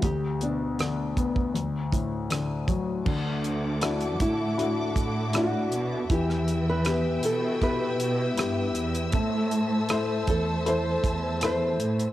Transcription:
0.02 grand piano D2, nylon-string guitar G4, kick, closed hi-hat
0.41 grand piano B2, nylon-string guitar D4, closed hi-hat
0.79 grand piano D3, cross-stick, closed hi-hat
1.17 grand piano B3, kick, closed hi-hat
1.36 kick
1.54 grand piano D2, closed hi-hat
1.92 grand piano A2, kick, closed hi-hat
2.30 grand piano D3, cross-stick, closed hi-hat
2.68 grand piano F#3, kick, closed hi-hat
3.05 cello section D2, grand piano D3, string section A4 E5 F#5 D6, kick, crash
3.44 closed hi-hat
3.81 grand piano D4 E4 F#4, cross-stick, closed hi-hat
4.00 closed hi-hat
4.20 cello section A2, nylon-string guitar E4, kick, closed hi-hat
4.57 grand piano D4 E4 F#4, closed hi-hat
4.96 cello section A2, kick, closed hi-hat
5.33 grand piano D4 E4 F#4, cross-stick, closed hi-hat
5.38 nylon-string guitar F#4
5.72 cello section B2, closed hi-hat
6.09 cello section E2, grand piano E3, nylon-string guitar G4, string section B4 G5 E6, kick, closed hi-hat
6.30 cross-stick
6.48 closed hi-hat
6.70 nylon-string guitar B4
6.85 grand piano B3 E4 G4, cross-stick, closed hi-hat
7.23 cello section B2, nylon-string guitar A4, closed hi-hat
7.62 grand piano B3 E4 G4, nylon-string guitar B4, kick, closed hi-hat
7.99 cello section B2, closed hi-hat
8.37 cello section G2, grand piano B3 E4 G4, cross-stick, closed hi-hat
8.75 cello section E2, closed hi-hat
8.95 closed hi-hat
9.12 cello section A2, grand piano A3, string section C5 A5, kick, closed hi-hat
9.51 closed hi-hat
9.89 grand piano E4 A4 C5, cross-stick, closed hi-hat
10.27 cello section E2, nylon-string guitar A4, kick, closed hi-hat
10.66 grand piano E4 A4 C5, nylon-string guitar C5, closed hi-hat
11.04 cello section E2, kick, closed hi-hat
11.41 grand piano E4 A4 C5, nylon-string guitar C5, cross-stick, closed hi-hat
11.80 cello section A2, closed hi-hat
11.99 closed hi-hat

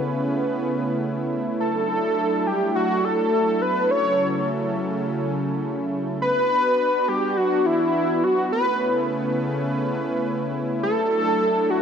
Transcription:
Already playing: analog synth pad C#3 A3 B3 C#4 E4 B4
1.60 analog synth pad F#3 D4 A4, analog synth lead A4
2.47 analog synth lead G4
2.76 analog synth lead F#4
3.04 analog synth lead A4
3.62 analog synth lead B4
3.91 analog synth pad C#3 C#4, analog synth lead C#5
6.21 analog synth pad B3 D4 F#4, analog synth lead B4
7.08 analog synth lead G4
7.37 analog synth lead F#4
7.66 analog synth lead E4
8.24 analog synth lead F#4
8.52 analog synth pad C#3 A3 C#4 E4 B4, analog synth lead B4
10.83 analog synth pad F#3 A3 D4 A4, analog synth lead A4
11.70 analog synth lead F#4

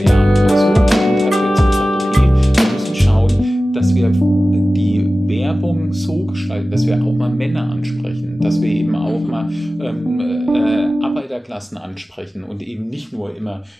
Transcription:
0.04 fingered electric bass G1, tine electric piano G3 D4 F#4, kick, closed hi-hat, shaker
0.08 tenor saxophone B3, tine electric piano A4 B4
0.36 closed hi-hat
0.44 tine electric piano G3 D4 F#5
0.48 tenor saxophone D4, tine electric piano A4 D5, closed hi-hat, shaker
0.75 kick, closed hi-hat, high woodblock
0.88 tenor saxophone F#4, finger snap, snare, closed hi-hat, shaker
1.19 closed hi-hat
1.29 tenor saxophone F#4 G4, high woodblock, shaker
1.33 closed hi-hat
1.57 kick, closed hi-hat
1.72 closed hi-hat, shaker
2.00 closed hi-hat
2.13 fingered electric bass C2, closed hi-hat, high woodblock, shaker
2.43 closed hi-hat
2.54 finger snap, snare, closed hi-hat, shaker
2.85 closed hi-hat
2.99 fingered electric bass F#1, closed hi-hat, shaker
3.29 closed hi-hat
3.39 tine electric piano B3
3.80 tine electric piano G2 F#3 B3
4.21 tine electric piano D4
6.74 tine electric piano B2 A3 D4
8.40 tine electric piano E3 G#3 D4
10.06 tine electric piano B3
10.48 tine electric piano D4

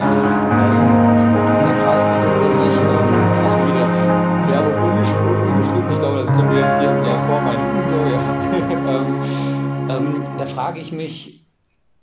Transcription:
Already playing: grand piano C#2 G2 G#2 G#3 F4, cello section C#2, harp C#3 G#3 C#4 F4, french horn section G#3, viola section C#4 F4
0.23 grand piano G#2, harp C#4
0.50 cello section G#2, harp G#2, grand piano G#2, french horn section A#3, viola section C4 D#4
0.78 harp D#3, grand piano G#3
1.07 grand piano D#4, harp D#4
1.35 french horn section G#3, grand piano G#3, harp G#3
1.63 harp D#3, grand piano D#4
1.92 harp G#3, grand piano G#3
2.20 grand piano D#3, french horn section G3, harp D#4
2.51 grand piano C#3, harp G#3
2.81 harp D#3, grand piano D#3
3.11 grand piano G#2, harp G#2, french horn section F3
3.43 harp G#3, grand piano G#3
3.75 harp D#4, grand piano D#4
4.08 harp G#3, grand piano G#3
4.42 harp D#3, grand piano D#4
4.58 french horn section D#3
4.76 harp G#3, grand piano G#3
5.11 grand piano D#3, harp D#4
5.49 grand piano C#3, harp G#3
5.88 harp D#3, grand piano D#3
6.27 grand piano C#2, cello section C#2, french horn section C#3, harp C#3, viola section C#4 F4
6.34 grand piano C#3, harp G#3
6.41 grand piano G#3, harp C#4
6.48 grand piano F4, harp F4
6.56 harp C#5, grand piano C#5
6.62 harp F5, grand piano F5

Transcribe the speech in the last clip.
Ja. Ähm, dann frage ich mich tatsächlich ähm, auch wieder Werbung unbestritten. Ich glaube, das können wir jetzt hier ja. der Chor mal nicken so. Ja. ähm, ähm, da frage ich mich,